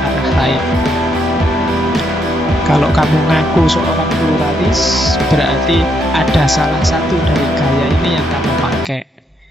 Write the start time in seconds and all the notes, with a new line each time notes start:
Already playing: C3 E3 G3 C4 E4 G4 C5 E5 B5
0.05 C2 G3 C4 E4, open hi-hat, tambourine
0.20 tambourine
0.31 E1 E3 G3 B3 E4 D5, kick, crash
0.35 G5
0.59 E1 G3 B3 E4, open hi-hat, tambourine
0.72 A5, kick, tambourine
0.84 E1 E3 G3 B3 D4 E4, snare, open hi-hat
0.88 tambourine
1.13 E1 E3 G3 B3 E4 G4 G5, open hi-hat, tambourine
1.29 tambourine
1.38 E1 E3 G3 B3 E4 A5, kick, open hi-hat, tambourine
1.65 E1 G3 B3 E4 B5, open hi-hat, tambourine
1.93 E1 E3 G3 B3 E4, snare, open hi-hat, tambourine
2.09 tambourine
2.22 G3 B3 D4 E4, open hi-hat, tambourine
2.48 E1 E3 G3 B3 E4 G5, kick, open hi-hat
2.75 D2 G3 B3 E4, open hi-hat, tambourine
2.88 A5, kick, tambourine
3.02 E1 E3 G3 B3 D4 E4, snare, open hi-hat, tambourine
3.28 E1 E3 G3 B3 E4 G4 G5, open hi-hat, tambourine
3.44 tambourine
3.55 E1 E3 G3 B3 E4 B5, kick, open hi-hat, tambourine
3.82 E1 G3 B3 E4 D6, open hi-hat, tambourine
4.11 E1 E3 G3 B3 E4, snare, open hi-hat, tambourine
4.26 tambourine
4.37 E1 G3 B3 D4 E4, open hi-hat, tambourine
4.65 C2 C3 E3 G3 C4 E4 G4 C5 E5, kick, open hi-hat
4.92 C2 G3 C4 E4, open hi-hat, tambourine
5.06 F#5, kick, tambourine
5.19 C2 C3 G3 C4 E4, snare, open hi-hat, tambourine
5.46 C2 C3 G3 C4 E4 G4 E5, open hi-hat
5.61 tambourine
5.73 C2 C3 G3 C4 E4 G5, kick, open hi-hat, tambourine
5.99 C2 E3 G3 C4 E4 A5, open hi-hat, tambourine
6.27 C2 C3 G3 C4 E4 G5, snare, open hi-hat, tambourine
6.42 tambourine
6.55 G3 C4 E4, open hi-hat, tambourine
6.81 E1 E3 G3 B3 E4 G4 D5 E5, kick, open hi-hat, tambourine
6.97 tambourine
7.09 D2 G3 B3 E4, open hi-hat, tambourine
7.23 kick, tambourine
7.36 E1 E3 G3 B3 D4 E4, snare, open hi-hat, tambourine
7.52 tambourine
7.63 E1 E3 G3 B3 E4 G4, open hi-hat, tambourine
7.78 tambourine
7.90 E1 E3 G3 B3 E4, kick, snare, open hi-hat, tambourine
8.05 snare
8.17 E1 G3 B3 E4, snare, open hi-hat, tambourine
8.31 snare, tambourine
8.44 E1 E3 G3 B3 E4, snare, open hi-hat, tambourine
8.58 snare, tambourine
8.72 E1 G3 B3 D4 E4, snare, open hi-hat, tambourine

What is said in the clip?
arhaik. Kalau kamu ngaku seorang pluralis, berarti ada salah satu dari gaya ini yang kamu pakai.